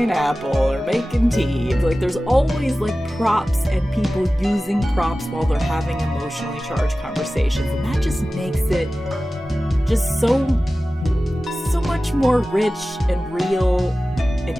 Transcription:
Already playing: tine electric piano D#3 E3 F#4 G#4 A4 F#5, steel-string acoustic guitar E3 G#3 F#4, analog synth pad G#4 F#5 D#6, synth bell E5, downlifter
0.14 steel-string acoustic guitar G#3 F#4, synth bell E5, closed hi-hat
0.36 closed hi-hat
0.53 steel-string acoustic guitar G#3, synth bell D#5, kick, closed hi-hat
0.92 steel-string acoustic guitar G#3 D#4 F#4, snare, closed hi-hat
1.13 kick, closed hi-hat
1.29 fingered electric bass B1, tine electric piano E3 D#4 F#4, synth bell C#5, open hi-hat
1.34 tine electric piano G#4
1.66 tine electric piano C3 B3
1.70 fingered electric bass C2, steel-string acoustic guitar C3 D4, tine electric piano D4, synth bell B4, analog synth pad D5 B5, kick, closed hi-hat
1.75 tine electric piano E4
1.91 closed hi-hat
2.09 steel-string acoustic guitar B3, closed hi-hat
2.30 fingered electric bass C2, kick, closed hi-hat
2.48 steel-string acoustic guitar E3, synth bell D5, snare, closed hi-hat
2.69 closed hi-hat
2.87 fingered electric bass E2, steel-string acoustic guitar C4, synth bell E5, closed hi-hat
3.08 steel-string acoustic guitar D4, closed hi-hat
3.26 steel-string acoustic guitar E3 B3 D4, closed hi-hat
3.47 kick, closed hi-hat
3.65 fingered electric bass C2, steel-string acoustic guitar E3, synth bell D5, kick, closed hi-hat
4.04 steel-string acoustic guitar E3 B3 D4, snare, closed hi-hat
4.25 kick, closed hi-hat
4.43 synth bell F#5, open hi-hat
4.78 tine electric piano B2 A#3, analog synth pad C#5 A#5 D#6
4.82 fingered electric bass B1, steel-string acoustic guitar B2 C#4, tine electric piano C#4, synth bell G#5, kick, closed hi-hat
4.86 tine electric piano D#4
5.03 closed hi-hat
5.20 steel-string acoustic guitar A#3, closed hi-hat
5.42 kick, closed hi-hat
5.55 synth bell E5
5.59 fingered electric bass C#2, steel-string acoustic guitar D#3, synth bell F5, snare, closed hi-hat
5.81 closed hi-hat
5.99 fingered electric bass D#2, steel-string acoustic guitar C#4, closed hi-hat
6.20 closed hi-hat
6.38 steel-string acoustic guitar D#3 A#3 C#4, synth bell F5, closed hi-hat
6.59 closed hi-hat
6.77 steel-string acoustic guitar D#3, synth bell D#5, kick, closed hi-hat
7.16 steel-string acoustic guitar D#3 A#3 C#4, snare, closed hi-hat
7.37 kick, closed hi-hat
7.53 fingered electric bass C#2, tine electric piano B2 A#3 C#4, synth bell C#5, open hi-hat
7.57 tine electric piano F4
7.89 tine electric piano C#3 D3
7.94 fingered electric bass D2, steel-string acoustic guitar D3 E4, tine electric piano E4, synth bell A4, analog synth pad E5 F#5 C#6, kick, closed hi-hat
7.98 tine electric piano F#4
8.14 closed hi-hat
8.32 closed hi-hat
8.53 fingered electric bass D2, kick, closed hi-hat
8.71 steel-string acoustic guitar F#3, synth bell C#5, snare, closed hi-hat
8.92 closed hi-hat
9.06 synth bell C#5
9.11 fingered electric bass F#2, steel-string acoustic guitar E4, synth bell D5, open hi-hat
9.32 closed hi-hat
9.50 fingered electric bass D2, steel-string acoustic guitar F#3 E4, closed hi-hat
9.71 fingered electric bass C#2, kick, closed hi-hat
9.88 steel-string acoustic guitar F#3, kick, closed hi-hat
10.10 fingered electric bass D2
10.27 steel-string acoustic guitar F#3 E4, snare, closed hi-hat
10.49 fingered electric bass E2, kick, closed hi-hat
10.67 fingered electric bass D#2, open hi-hat
11.02 tine electric piano E3 D#4, steel-string acoustic guitar E3, closed hi-hat
11.06 fingered electric bass E1, steel-string acoustic guitar F#4, tine electric piano F#4, analog synth pad D#5 G#5, kick
11.10 tine electric piano G4
11.16 tine electric piano G#4
11.26 closed hi-hat
11.44 steel-string acoustic guitar D#4, synth bell B5, closed hi-hat
11.65 kick, closed hi-hat
11.83 fingered electric bass G#1, steel-string acoustic guitar G#3, snare, closed hi-hat
12.04 closed hi-hat
12.22 fingered electric bass A#1, steel-string acoustic guitar F#4, synth bell A#5, closed hi-hat
12.43 closed hi-hat
12.61 steel-string acoustic guitar G#3 D#4 F#4, synth bell G#5, closed hi-hat
12.83 closed hi-hat
13.00 steel-string acoustic guitar G#3, kick, closed hi-hat
13.39 steel-string acoustic guitar G#3 D#4 F#4, synth bell F#5, snare, closed hi-hat
13.61 kick, closed hi-hat
13.79 fingered electric bass B1, open hi-hat
14.13 tine electric piano C3 B3, steel-string acoustic guitar C3, analog synth pad D5 B5 C6, closed hi-hat
14.17 fingered electric bass C2, steel-string acoustic guitar D4, tine electric piano E4, synth bell E5, kick
14.22 tine electric piano D5
14.38 closed hi-hat

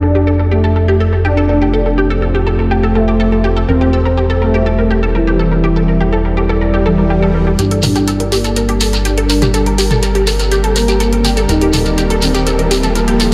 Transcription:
Already playing: analog synth bass F1, ambient pad A3 C4 F4 C5, analog polysynth D4
0.03 synth arpeggio sound A4
0.15 synth arpeggio sound G4
0.27 synth arpeggio sound A4
0.40 synth arpeggio sound A4
0.51 analog polysynth A3, synth arpeggio sound G4
0.64 synth arpeggio sound A4
0.76 synth arpeggio sound A4
0.88 synth arpeggio sound G4
1.00 synth arpeggio sound A4
1.13 synth arpeggio sound A4
1.25 analog polysynth D4, synth arpeggio sound G4
1.37 synth arpeggio sound A4
1.49 synth arpeggio sound A4
1.62 synth arpeggio sound G4
1.74 ambient pad F4, synth arpeggio sound A4
1.86 synth arpeggio sound A4
1.98 synth arpeggio sound G4
2.10 synth arpeggio sound A4
2.22 synth arpeggio sound A4
2.35 synth arpeggio sound G4
2.47 synth arpeggio sound A4
2.59 synth arpeggio sound A4
2.71 synth arpeggio sound G4
2.83 synth arpeggio sound A4
2.95 analog polysynth A3, synth arpeggio sound A4
3.08 synth arpeggio sound G4
3.20 synth arpeggio sound A4
3.32 synth arpeggio sound A4
3.44 synth arpeggio sound G4
3.57 synth arpeggio sound A4
3.69 analog synth bass E1, ambient pad G3 E4, analog polysynth C4, synth arpeggio sound A#4
3.81 synth arpeggio sound G4
3.93 synth arpeggio sound A4
4.05 synth arpeggio sound A#4
4.17 synth arpeggio sound G4
4.30 synth arpeggio sound A4
4.42 analog polysynth A3, synth arpeggio sound A#4
4.54 synth arpeggio sound G4
4.66 synth arpeggio sound A4
4.79 synth arpeggio sound A#4
4.91 synth arpeggio sound G4
5.03 synth arpeggio sound A4
5.15 analog polysynth E3, synth arpeggio sound A#4
5.27 synth arpeggio sound G4
5.39 synth arpeggio sound A4
5.52 synth arpeggio sound A#4
5.63 synth arpeggio sound G4, ambient pad D5
5.76 synth arpeggio sound A4
5.88 synth arpeggio sound A#4
6.01 synth arpeggio sound G4
6.13 synth arpeggio sound A4
6.25 synth arpeggio sound A#4
6.37 synth arpeggio sound G4
6.49 synth arpeggio sound A4
6.61 synth arpeggio sound A#4, swell
6.74 synth arpeggio sound G4
6.86 analog polysynth E3, synth arpeggio sound A4
6.98 synth arpeggio sound A#4
7.10 synth arpeggio sound G4
7.22 synth arpeggio sound A4
7.35 synth arpeggio sound A#4
7.47 synth arpeggio sound G4
7.59 analog synth bass G1, ambient pad G3 A#3 D4 A#4, analog polysynth D4, synth arpeggio sound G4, closed hi-hat, riser, shekere
7.71 synth arpeggio sound A4, closed hi-hat
7.83 synth arpeggio sound A#4, mid tom, open hi-hat, shekere
7.95 synth arpeggio sound G4, closed hi-hat, shekere
8.07 synth arpeggio sound A4, closed hi-hat, shekere
8.20 synth arpeggio sound A#4, closed hi-hat
8.32 analog polysynth A#3, synth arpeggio sound G4, open hi-hat, shekere
8.44 synth arpeggio sound A4, closed hi-hat, shekere
8.56 synth arpeggio sound A#4, closed hi-hat, shekere
8.69 synth arpeggio sound G4, closed hi-hat
8.80 synth arpeggio sound A4, open hi-hat, shekere
8.93 synth arpeggio sound A#4, closed hi-hat, shekere
9.05 analog polysynth D4, synth arpeggio sound G4, closed hi-hat, shekere
9.18 synth arpeggio sound A4, closed hi-hat
9.29 synth arpeggio sound A#4, open hi-hat, shekere
9.42 synth arpeggio sound G4, closed hi-hat, mid tom, shekere
9.54 ambient pad C4, synth arpeggio sound A4, closed hi-hat, shekere
9.66 synth arpeggio sound A#4, closed hi-hat
9.78 synth arpeggio sound G4, open hi-hat, shekere
9.91 synth arpeggio sound A4, closed hi-hat, mid tom, shekere
10.03 synth arpeggio sound A#4, closed hi-hat, shekere
10.15 synth arpeggio sound G4, closed hi-hat
10.27 synth arpeggio sound A4, open hi-hat, shekere
10.39 synth arpeggio sound A#4, closed hi-hat, shekere
10.52 synth arpeggio sound G4, closed hi-hat, shekere
10.64 synth arpeggio sound A4, closed hi-hat
10.76 analog polysynth A#3, synth arpeggio sound A#4, open hi-hat, shekere
10.88 synth arpeggio sound G4, closed hi-hat, shekere
11.00 synth arpeggio sound A4, closed hi-hat, shekere
11.13 synth arpeggio sound A#4, closed hi-hat
11.25 synth arpeggio sound G4, open hi-hat, shekere
11.37 synth arpeggio sound A4, closed hi-hat, shekere
11.49 analog synth bass D#1, ambient pad D#4, analog polysynth D#4, synth arpeggio sound A#4, closed hi-hat, shekere
11.61 synth arpeggio sound G4, closed hi-hat
11.73 synth arpeggio sound A4, mid tom, open hi-hat, shekere
11.85 synth arpeggio sound A#4, closed hi-hat, shekere
11.98 synth arpeggio sound G4, closed hi-hat, shekere
12.10 synth arpeggio sound A4, closed hi-hat
12.22 analog polysynth C4, synth arpeggio sound A#4, open hi-hat, shekere
12.34 synth arpeggio sound G4, closed hi-hat, shekere
12.47 synth arpeggio sound A4, closed hi-hat, shekere
12.59 synth arpeggio sound A#4, closed hi-hat
12.71 synth arpeggio sound G4, open hi-hat, shekere
12.83 synth arpeggio sound A4, closed hi-hat, shekere
12.95 analog polysynth A#3, synth arpeggio sound A#4, closed hi-hat, shekere
13.08 synth arpeggio sound G4, closed hi-hat
13.20 synth arpeggio sound A4, open hi-hat, shekere

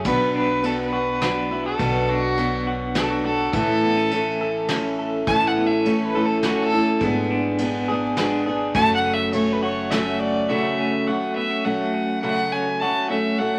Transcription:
Already playing: clean electric guitar F#3 C#4 G#4
0.05 upright bass B1, steel-string acoustic guitar B2 F#3 B3 D4 F#4, fiddle B4, kick, ride
0.35 clean electric guitar D4, fiddle B4
0.63 steel-string acoustic guitar F#3 B3 D4 F#4, fiddle A4, ride
0.80 fiddle B4
0.93 clean electric guitar F#4
1.21 steel-string acoustic guitar F#3 B3 D4 F#4, snare, ride
1.51 steel-string acoustic guitar B3 D4 F#4, clean electric guitar E4
1.65 clean electric guitar F#4, fiddle A4
1.79 upright bass B1, steel-string acoustic guitar B2 F#3 B3 D4 F#4, kick, ride
2.09 clean electric guitar D4, fiddle F#4
2.37 steel-string acoustic guitar F#3 B3 D4 F#4, ride
2.67 clean electric guitar F#4
2.94 steel-string acoustic guitar F#3 B3 D4 F#4, fiddle A4, snare, ride
3.11 fiddle F#4
3.24 steel-string acoustic guitar B3 D4 F#4, fiddle A4
3.53 upright bass A1, steel-string acoustic guitar A2 E3 A3 C#4 E4 A4, fiddle A4, kick, ride
3.83 clean electric guitar B3
3.97 clean electric guitar C#4
4.11 steel-string acoustic guitar A3 C#4 E4 A4, ride
4.41 clean electric guitar A4
4.68 steel-string acoustic guitar A3 C#4 E4 A4, snare, ride
4.99 clean electric guitar A4
5.27 upright bass A1, steel-string acoustic guitar A2 E3 A3 C#4 E4 A4, fiddle A5, kick, ride
5.47 fiddle F#5
5.57 clean electric guitar B3
5.67 fiddle E5
5.71 clean electric guitar C#4
5.85 steel-string acoustic guitar A3 C#4 E4 A4, fiddle C#5, ride
6.07 fiddle B4
6.14 steel-string acoustic guitar A3 C#4 E4 A4
6.25 fiddle A4
6.43 steel-string acoustic guitar A3 C#4 E4 A4, fiddle F#4, snare, ride
6.63 fiddle A4
6.73 steel-string acoustic guitar A3 C#4 E4 A4
7.00 upright bass G#1, steel-string acoustic guitar G#3 B3 D4 G#4, kick, ride
7.31 clean electric guitar D4
7.58 steel-string acoustic guitar G#3 B3 D4 G#4, ride
7.89 steel-string acoustic guitar B3 D4 G#4
8.17 steel-string acoustic guitar G#3 B3 D4 G#4, snare, ride
8.47 steel-string acoustic guitar B3 D4 G#4
8.74 upright bass F#1, steel-string acoustic guitar F#2 C#3 F#3 A3 C#4 F#4, fiddle A5, kick, ride
8.95 fiddle F#5
9.04 clean electric guitar C#4
9.14 fiddle E5
9.33 steel-string acoustic guitar F#3 A3 C#4 F#4, fiddle C#5, ride
9.53 fiddle B4
9.63 clean electric guitar F#4, fiddle C#5
9.91 steel-string acoustic guitar F#3 A3 C#4 F#4, fiddle E5, snare, ride
10.19 clean electric guitar F#4, fiddle D5
10.49 steel-string acoustic guitar F#2 C#3 F#3 A3 C#4 F#4, fiddle E5
10.79 clean electric guitar C#4
11.07 steel-string acoustic guitar F#3 A3 C#4 F#4, fiddle F#5
11.36 clean electric guitar B3, fiddle E5
11.51 clean electric guitar C#4
11.65 steel-string acoustic guitar F#3 A3 C#4 F#4, fiddle F#5
11.94 clean electric guitar C#4
12.22 steel-string acoustic guitar F#2 C#3 F#3 A3 C#4 F#4, fiddle F#5
12.52 clean electric guitar C#4, fiddle G#5
12.80 steel-string acoustic guitar F#3 A3 C#4 F#4, fiddle A5
13.09 steel-string acoustic guitar F#3 A3 C#4 F#4, fiddle E5
13.39 steel-string acoustic guitar F#3 A3 C#4 F#4, fiddle F#5

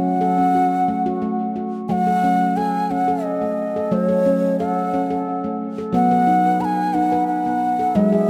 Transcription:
Already playing: handpan F#3 C#4, bansuri F#5
0.21 handpan A4
0.38 handpan C#4
0.55 handpan F#4
0.88 handpan A3
1.06 handpan F#4
1.22 handpan A3
1.56 handpan F#4
1.88 handpan F#3 A3, bansuri F#5 G#5
2.07 handpan A4
2.24 handpan C#4
2.57 handpan A4, bansuri G#5
2.91 handpan C#4, bansuri F#5
3.08 handpan A4
3.23 bansuri D#5
3.41 handpan A3
3.76 handpan A4
3.91 handpan F#3 A3, bansuri C#5
4.09 handpan A4
4.26 handpan C#4
4.59 handpan A4, bansuri F#5
4.94 handpan C#4
5.10 handpan A4
5.44 handpan A3
5.78 handpan A4
5.93 handpan F#3 B3, bansuri F#5
6.11 handpan B4
6.27 handpan D#4
6.60 handpan B4, bansuri B5
6.65 bansuri G#5
6.94 handpan D#4, bansuri F#5
7.12 handpan B4
7.27 bansuri F#5
7.46 handpan B3
7.79 handpan A4
7.95 handpan F#3 G#3, bansuri E5
8.12 handpan G#4

